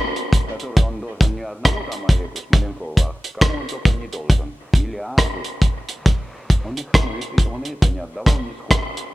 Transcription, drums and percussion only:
0.16 closed hi-hat soft
0.33 kick medium
0.33 closed hi-hat medium
0.60 closed hi-hat soft
0.77 kick loud
0.77 closed hi-hat medium
1.21 kick medium
1.21 closed hi-hat medium
1.65 kick loud
1.65 cross-stick loud
1.65 closed hi-hat loud
1.92 closed hi-hat soft
2.09 kick loud
2.09 closed hi-hat medium
2.36 closed hi-hat medium
2.53 kick loud
2.53 closed hi-hat medium
2.97 kick medium
2.97 closed hi-hat medium
3.24 closed hi-hat soft
3.41 kick loud
3.41 cross-stick loud
3.41 closed hi-hat medium
3.69 closed hi-hat soft
3.85 kick medium
3.85 closed hi-hat medium
4.13 closed hi-hat soft
4.30 kick loud
4.30 closed hi-hat medium
4.74 kick medium
4.74 closed hi-hat medium
5.18 kick loud
5.18 cross-stick loud
5.18 closed hi-hat medium
5.44 closed hi-hat medium
5.62 kick medium
5.62 closed hi-hat medium
5.89 closed hi-hat medium
6.06 kick loud
6.06 closed hi-hat medium
6.50 kick medium
6.50 closed hi-hat medium
6.77 closed hi-hat medium
6.94 kick loud
6.94 cross-stick medium
6.94 closed hi-hat medium
7.21 closed hi-hat soft
7.38 kick medium
7.38 closed hi-hat medium
7.65 closed hi-hat soft
7.82 kick loud
7.82 closed hi-hat medium
8.26 kick medium
8.26 cross-stick medium
8.26 closed hi-hat medium
8.71 kick medium
8.71 cross-stick loud
8.71 closed hi-hat loud
8.97 closed hi-hat medium

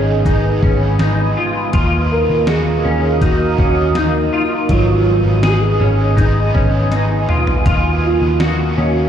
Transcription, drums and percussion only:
0.26 kick medium
0.26 closed hi-hat medium
0.63 kick medium
0.99 snare medium
0.99 closed hi-hat medium
1.73 kick loud
1.73 closed hi-hat medium
2.47 snare loud
2.47 closed hi-hat medium
3.21 kick medium
3.21 closed hi-hat medium
3.58 kick medium
3.95 snare medium
3.95 closed hi-hat medium
4.69 kick loud
4.69 closed hi-hat medium
5.43 snare loud
5.43 closed hi-hat medium
6.18 kick medium
6.18 closed hi-hat medium
6.55 kick medium
6.92 snare soft
6.92 closed hi-hat medium
7.29 mid tom medium
7.47 floor tom medium
7.66 kick loud
7.66 closed hi-hat medium
8.40 snare loud
8.40 closed hi-hat medium

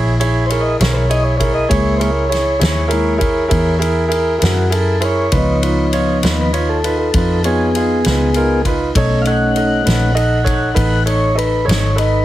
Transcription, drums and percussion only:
0.21 ride medium
0.50 ride medium
0.81 snare loud
0.81 ride medium
1.11 ride medium
1.40 kick medium
1.40 ride medium
1.71 kick loud
1.71 ride medium
2.01 ride medium
2.32 snare soft
2.32 ride medium
2.61 snare loud
2.61 ride medium
2.91 ride medium
3.21 kick medium
3.21 ride medium
3.51 kick loud
3.51 ride medium
3.82 ride medium
4.12 ride medium
4.42 snare loud
4.42 ride medium
4.72 ride medium
5.02 ride medium
5.32 kick loud
5.32 ride medium
5.63 ride medium
5.93 ride medium
6.23 snare loud
6.23 ride medium
6.54 ride medium
6.84 ride medium
7.14 kick loud
7.14 ride medium
7.44 ride medium
7.75 ride medium
8.05 snare loud
8.05 ride medium
8.34 ride medium
8.65 kick medium
8.65 ride medium
8.95 kick loud
8.95 ride medium
9.25 ride medium
9.56 ride medium
9.87 snare loud
9.87 ride medium
10.17 ride medium
10.46 kick medium
10.46 ride medium
10.76 kick loud
10.76 ride medium
11.07 ride medium
11.38 ride medium
11.69 snare loud
11.69 ride medium
11.98 ride medium

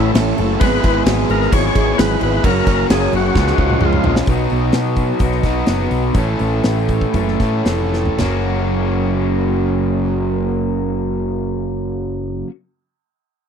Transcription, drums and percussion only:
0.15 snare loud
0.15 crash medium
0.38 crash medium
0.61 kick loud
0.61 crash medium
0.83 kick medium
0.83 crash medium
1.06 snare loud
1.06 crash medium
1.30 crash medium
1.42 snare soft
1.52 kick medium
1.52 crash loud
1.75 kick medium
1.75 crash medium
1.99 snare loud
1.99 crash loud
2.21 crash medium
2.44 kick loud
2.44 crash medium
2.67 kick medium
2.67 crash medium
2.90 snare loud
2.90 crash loud
3.13 crash medium
3.35 kick medium
3.35 snare medium
3.47 snare medium
3.58 kick medium
3.70 mid tom medium
3.81 mid tom loud
3.93 mid tom medium
4.04 floor tom loud
4.16 snare loud
4.26 kick loud
4.26 open hi-hat medium
4.50 open hi-hat soft
4.72 snare loud
4.72 open hi-hat medium
4.96 kick medium
4.96 open hi-hat soft
5.19 kick loud
5.19 open hi-hat medium
5.32 snare soft
5.43 kick medium
5.43 snare soft
5.43 open hi-hat soft
5.66 snare medium
5.66 open hi-hat medium
5.91 open hi-hat soft
6.14 kick loud
6.14 open hi-hat medium
6.39 open hi-hat soft
6.64 snare loud
6.64 open hi-hat medium
6.88 kick medium
6.88 open hi-hat soft
7.01 kick medium
7.14 kick medium
7.14 open hi-hat medium
7.28 snare soft
7.40 kick medium
7.40 snare soft
7.40 open hi-hat soft
7.65 snare medium
7.65 open hi-hat medium
7.93 snare soft
8.05 floor tom medium
8.18 snare medium
8.18 floor tom medium
8.18 crash medium

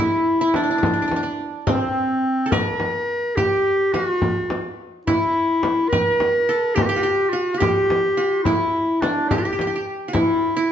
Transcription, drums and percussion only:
0.54 frame drum medium
0.83 frame drum medium
1.11 frame drum medium
1.67 frame drum medium
2.52 frame drum medium
2.80 frame drum soft
3.37 frame drum medium
3.94 frame drum medium
4.22 frame drum medium
4.50 frame drum medium
5.07 frame drum medium
5.63 frame drum medium
5.93 frame drum medium
6.20 frame drum medium
6.77 frame drum medium
7.62 frame drum medium
7.90 frame drum medium
8.45 frame drum medium
9.02 frame drum medium
9.31 frame drum medium
9.59 frame drum medium
10.14 frame drum medium

